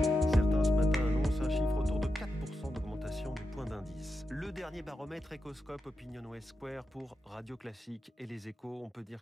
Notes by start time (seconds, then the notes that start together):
0.03 F#4, shaker
0.21 udu, shaker
0.33 G#1 G#3, kick, shaker
0.51 D#4
0.64 shaker
0.81 D#3, shaker
0.94 finger snap, shaker
1.24 kick, shaker
1.42 D#4, shaker
1.54 F#4, shaker
1.84 G#3, udu, shaker
2.03 D#4, kick, shaker
2.16 finger snap, shaker
2.33 D#3
2.46 shaker
2.63 udu, shaker
2.76 G#1, kick, shaker
2.94 D#4
3.06 F#4, shaker
3.25 shaker
3.36 G#3, finger snap, shaker
3.54 D#4
3.67 kick, shaker
3.84 D#3, shaker
3.98 shaker
4.28 shaker
4.45 D#4, kick, shaker
4.57 F#4, finger snap, shaker
4.75 udu
4.88 G#3, shaker
5.05 D#4, udu, shaker
5.18 G#1, kick, shaker
5.36 D#3
5.49 shaker
5.67 shaker
5.79 finger snap, shaker
5.96 D#4, udu
6.09 F#4, kick, shaker
6.28 shaker
6.39 G#3, shaker
6.56 D#4
6.69 B1, udu, shaker
6.87 D#3, kick, shaker
7.00 finger snap, shaker
7.30 F#1, shaker
7.48 D#4, udu, shaker